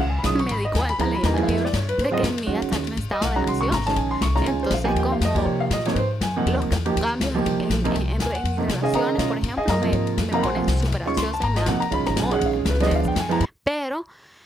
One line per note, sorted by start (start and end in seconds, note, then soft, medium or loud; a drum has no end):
0.00 0.23 C#2 medium
0.00 0.08 F5 medium
0.09 0.17 G#5 medium
0.19 0.25 B5 medium
0.23 0.48 B1 medium
0.23 0.37 D#3 medium
0.23 0.37 G#3 medium
0.23 0.37 C#4 medium
0.23 0.37 F4 medium
0.23 0.39 D#6 medium
0.23 kick soft
0.23 snare medium
0.23 hi-hat pedal medium
0.23 ride medium
0.39 0.50 C#6 medium
0.39 ride soft
0.49 0.73 G#1 medium
0.49 0.64 B5 medium
0.49 kick soft
0.49 ride medium
0.65 0.75 D#5 medium
0.74 0.98 D#2 medium
0.74 0.89 G#5 medium
0.74 kick soft
0.74 snare medium
0.74 hi-hat pedal medium
0.74 ride medium
0.89 0.99 B5 loud
0.89 ride medium
0.98 1.23 D2 medium
0.98 1.12 F3 medium
0.98 1.12 G#3 medium
0.98 1.12 B3 medium
0.98 1.12 E4 medium
0.98 1.14 A#5 medium
0.98 kick soft
0.98 ride medium
1.15 1.24 B5 medium
1.23 1.47 E2 medium
1.23 1.37 E3 medium
1.23 1.37 G3 medium
1.23 1.36 A#3 medium
1.23 1.37 D#4 medium
1.23 1.33 A#5 medium
1.23 kick soft
1.23 snare medium
1.23 hi-hat pedal medium
1.23 ride medium
1.34 1.60 F3 medium
1.34 1.60 G#3 medium
1.34 1.41 G#5 medium
1.34 ride soft
1.38 1.60 B3 medium
1.38 1.60 E4 medium
1.43 1.50 F5 medium
1.48 1.72 F2 medium
1.48 1.64 E5 medium
1.48 kick soft
1.48 ride medium
1.57 snare soft
1.65 1.74 D5 medium
1.65 snare soft
1.73 1.97 G2 medium
1.73 1.88 C#5 medium
1.73 kick soft
1.73 snare medium
1.73 hi-hat pedal medium
1.73 ride medium
1.89 1.99 B4 medium
1.89 ride medium
1.98 2.22 G#2 medium
1.98 2.14 C5 medium
1.98 kick soft
1.98 ride medium
2.11 2.21 C#3 medium
2.11 2.21 F#3 medium
2.11 2.22 C4 medium
2.11 2.22 F4 medium
2.11 2.20 D#5 medium
2.22 2.47 F2 medium
2.22 kick soft
2.22 snare medium
2.22 hi-hat pedal medium
2.22 ride medium
2.38 ride medium
2.46 2.61 F#2 medium
2.46 2.84 D#3 medium
2.46 2.84 G#3 medium
2.46 2.84 C#4 medium
2.46 2.84 F#4 medium
2.46 kick soft
2.62 muted upright bass stroke soft
2.62 ride soft
2.72 2.96 D#2 medium
2.72 kick soft
2.72 snare medium
2.72 hi-hat pedal medium
2.72 ride medium
2.87 ride medium
2.97 3.10 G#1 medium
2.97 kick soft
2.97 ride medium
3.11 3.22 D#5 medium
3.11 muted upright bass stroke soft
3.21 3.46 B1 medium
3.21 3.37 F#5 medium
3.21 kick soft
3.21 snare medium
3.21 hi-hat pedal medium
3.21 ride medium
3.36 3.70 D#3 medium
3.36 3.70 G#3 medium
3.36 3.70 C#4 medium
3.36 3.70 F#4 medium
3.36 3.47 A#5 medium
3.46 3.70 C2 medium
3.46 3.62 C6 medium
3.46 kick soft
3.46 ride medium
3.61 3.71 C#6 loud
3.71 3.96 G#1 medium
3.71 3.87 A#5 medium
3.71 kick soft
3.71 snare medium
3.71 hi-hat pedal soft
3.71 ride medium
3.86 4.20 D#3 medium
3.86 4.20 G#3 medium
3.86 4.20 C#4 medium
3.86 4.20 G#4 medium
3.86 3.97 A5 loud
3.86 snare soft
3.86 ride medium
3.96 4.20 A#1 medium
3.96 4.11 G#5 medium
3.96 kick soft
3.96 ride medium
4.11 4.21 C6 loud
4.21 4.45 C2 medium
4.21 4.36 C#6 loud
4.21 kick soft
4.21 snare medium
4.21 hi-hat pedal medium
4.21 ride medium
4.35 4.69 D#3 medium
4.35 4.69 G#3 medium
4.35 4.69 C#4 medium
4.35 4.69 F4 medium
4.35 4.46 A#5 medium
4.35 snare soft
4.46 4.70 C#2 medium
4.46 4.61 G#5 medium
4.46 kick soft
4.46 ride medium
4.63 4.72 C5 medium
4.70 4.94 A#1 medium
4.70 4.87 F5 medium
4.70 kick soft
4.70 snare medium
4.70 hi-hat pedal medium
4.70 ride medium
4.84 5.18 F3 medium
4.84 5.19 A#3 medium
4.84 5.18 D#4 medium
4.84 5.19 G4 loud
4.84 4.96 G#5 loud
4.95 5.20 D#2 medium
4.95 kick soft
4.95 ride medium
4.99 5.12 G5 medium
5.12 5.22 F5 medium
5.20 5.45 F2 medium
5.20 kick soft
5.20 snare medium
5.20 hi-hat pedal medium
5.20 ride medium
5.25 5.37 D#5 medium
5.35 5.68 F3 medium
5.35 5.69 A#3 medium
5.35 5.69 D#4 medium
5.35 5.69 G4 medium
5.35 5.47 D5 medium
5.35 kick medium
5.35 ride medium
5.46 5.70 C3 medium
5.46 5.60 C#5 medium
5.46 kick soft
5.60 5.71 F5 loud
5.70 5.95 A#2 loud
5.70 5.86 D#5 medium
5.70 kick soft
5.70 snare medium
5.70 hi-hat pedal medium
5.70 ride medium
5.80 snare soft
5.85 5.95 C3 medium
5.85 5.95 F3 medium
5.85 5.95 A#3 medium
5.85 5.96 D#4 medium
5.85 5.96 C#5 medium
5.85 snare medium
5.85 ride medium
5.93 6.20 G#2 medium
5.93 5.95 B4 medium
5.93 kick soft
5.93 ride medium
5.98 6.06 C5 medium
6.21 6.45 F#2 medium
6.21 6.36 G#5 loud
6.21 kick soft
6.21 snare medium
6.21 hi-hat pedal medium
6.21 ride medium
6.36 6.69 C3 medium
6.36 6.69 F3 medium
6.36 6.69 A#3 medium
6.36 6.69 D#4 medium
6.36 6.59 F#5 medium
6.46 6.54 F2 medium
6.46 kick soft
6.46 ride medium
6.54 6.61 D#2 medium
6.62 6.70 C2 medium
6.62 ride soft
6.71 6.95 E2 loud
6.71 kick soft
6.71 snare medium
6.71 hi-hat pedal medium
6.71 ride medium
6.85 6.95 F3 medium
6.85 6.94 A#3 medium
6.85 6.95 D#4 medium
6.85 6.95 G4 loud
6.85 ride medium
6.96 7.19 D#2 medium
6.96 kick soft
6.96 ride medium
7.20 7.44 C#2 medium
7.20 kick soft
7.20 snare medium
7.20 hi-hat pedal medium
7.20 ride medium
7.34 7.68 F3 medium
7.34 7.68 A#3 medium
7.34 7.68 D#4 medium
7.34 7.68 G4 medium
7.45 7.58 C2 medium
7.45 kick soft
7.45 ride medium
7.58 muted upright bass stroke soft
7.70 7.94 A#1 loud
7.70 kick soft
7.70 snare medium
7.70 hi-hat pedal medium
7.70 ride medium
7.84 7.94 C3 medium
7.84 7.93 F3 medium
7.84 7.94 A#3 medium
7.84 7.94 D#4 loud
7.84 ride medium
7.95 8.18 C2 medium
7.95 kick soft
7.95 ride medium
8.19 8.43 D#2 medium
8.19 8.35 G#5 loud
8.19 kick soft
8.19 snare medium
8.19 hi-hat pedal medium
8.19 ride medium
8.35 8.57 F#5 medium
8.35 ride soft
8.44 8.68 F2 medium
8.44 kick soft
8.44 ride medium
8.57 8.68 C3 medium
8.57 8.67 F3 medium
8.57 8.68 A#3 medium
8.57 8.68 D#4 medium
8.68 8.92 C3 loud
8.68 kick soft
8.68 snare medium
8.68 hi-hat pedal medium
8.68 ride medium
8.82 9.16 D#3 medium
8.82 9.16 G#3 medium
8.82 9.16 C#4 medium
8.82 9.16 G#4 medium
8.82 8.93 D#5 medium
8.82 8.94 F5 medium
8.82 8.94 G#5 medium
8.93 9.17 C#3 medium
8.93 9.31 A#4 medium
8.93 9.31 D#5 medium
8.93 9.31 F5 medium
8.93 9.31 A#5 loud
8.93 kick soft
8.93 ride medium
9.17 9.42 B2 medium
9.17 9.31 D#3 medium
9.17 9.31 G#3 medium
9.17 9.31 C#4 medium
9.17 9.31 F4 medium
9.17 kick soft
9.17 snare medium
9.17 hi-hat pedal medium
9.17 ride medium
9.43 9.56 A#2 medium
9.43 kick soft
9.43 ride medium
9.57 9.68 G#4 medium
9.57 9.68 D#5 medium
9.57 9.68 F5 medium
9.57 9.68 G#5 medium
9.57 muted upright bass stroke soft
9.68 9.92 F#2 loud
9.68 10.06 A#4 medium
9.68 10.06 D#5 medium
9.68 10.05 F5 medium
9.68 10.05 A#5 medium
9.68 kick soft
9.68 snare medium
9.68 hi-hat pedal medium
9.68 ride medium
9.82 10.15 C3 medium
9.82 10.15 F3 medium
9.82 10.15 A#3 medium
9.82 10.15 F4 medium
9.82 ride soft
9.92 10.17 G#2 medium
9.92 kick soft
9.92 ride medium
10.07 ride soft
10.17 10.41 F2 medium
10.17 kick soft
10.17 snare medium
10.17 hi-hat pedal medium
10.17 ride medium
10.31 10.41 C3 medium
10.31 10.41 F3 medium
10.31 10.42 A#3 medium
10.31 10.42 D#4 medium
10.31 10.44 A#4 medium
10.31 10.44 F5 medium
10.31 10.41 F#5 medium
10.31 10.43 A#5 loud
10.31 ride soft
10.39 10.66 A#1 medium
10.39 10.41 B5 medium
10.39 kick soft
10.43 10.80 C5 medium
10.43 10.79 F#5 medium
10.43 10.79 G#5 medium
10.43 10.79 C6 medium
10.43 ride medium
10.56 10.66 C3 medium
10.56 10.66 F3 medium
10.56 10.66 A#3 medium
10.56 10.66 F4 medium
10.67 10.91 C2 loud
10.67 kick soft
10.67 snare medium
10.67 hi-hat pedal medium
10.67 ride medium
10.76 snare soft
10.82 snare medium
10.82 ride medium
10.91 11.16 D#2 medium
10.91 kick soft
10.91 ride medium
11.06 11.16 D#3 medium
11.06 11.16 G#3 medium
11.06 11.16 C#4 medium
11.06 11.16 F4 medium
11.06 11.17 C#6 loud
11.17 11.41 C#2 medium
11.17 11.31 C6 medium
11.17 kick soft
11.17 snare medium
11.17 hi-hat pedal medium
11.17 ride medium
11.34 11.43 A5 medium
11.41 11.66 G#1 medium
11.41 11.57 A#5 loud
11.41 kick soft
11.41 ride medium
11.56 11.67 D#5 medium
11.56 snare medium
11.56 ride soft
11.66 11.80 A#1 loud
11.66 11.80 C3 medium
11.66 11.80 F3 medium
11.66 11.80 A#3 medium
11.66 11.80 D#4 medium
11.66 11.81 F#5 medium
11.66 kick soft
11.66 snare medium
11.66 hi-hat pedal medium
11.66 ride medium
11.80 11.91 A#5 loud
11.80 muted upright bass stroke soft
11.80 ride medium
11.91 12.00 C#2 medium
11.91 12.28 D#3 medium
11.91 12.27 G#3 medium
11.91 12.28 C#4 medium
11.91 12.28 F4 medium
11.91 12.06 B5 loud
11.91 kick soft
11.91 ride medium
12.00 12.07 B1 medium
12.06 12.16 G#1 medium
12.06 12.16 A#5 medium
12.06 snare soft
12.06 ride soft
12.16 12.40 B1 medium
12.16 12.32 G#5 medium
12.16 kick soft
12.16 snare medium
12.16 hi-hat pedal medium
12.16 ride medium
12.31 12.64 D#3 medium
12.31 12.64 G#3 medium
12.31 12.64 C#4 medium
12.31 12.57 G#4 medium
12.31 12.42 F#5 medium
12.31 ride soft
12.41 12.65 A#1 medium
12.41 kick soft
12.41 ride medium
12.46 12.58 F5 medium
12.59 12.67 G#4 medium
12.65 12.90 C#2 loud
12.65 12.82 B4 medium
12.65 kick soft
12.65 snare medium
12.65 hi-hat pedal medium
12.65 ride medium
12.74 snare soft
12.80 13.13 F3 medium
12.80 13.14 G#3 medium
12.80 13.14 B3 medium
12.80 13.14 D4 medium
12.80 12.92 D#5 medium
12.80 snare medium
12.80 ride medium
12.90 13.15 D2 medium
12.90 kick soft
12.90 ride medium
12.96 13.07 F5 loud
13.05 13.17 G5 medium
13.05 kick medium
13.15 13.40 F2 medium
13.15 kick soft
13.15 snare medium
13.15 hi-hat pedal medium
13.15 ride medium
13.20 13.32 G#5 medium
13.29 13.46 F3 medium
13.29 13.46 G#3 medium
13.29 13.46 B3 medium
13.29 13.46 E4 medium
13.29 13.41 A#5 medium
13.29 ride soft
13.40 13.46 G2 medium
13.40 13.46 B5 loud
13.40 kick soft
13.40 ride medium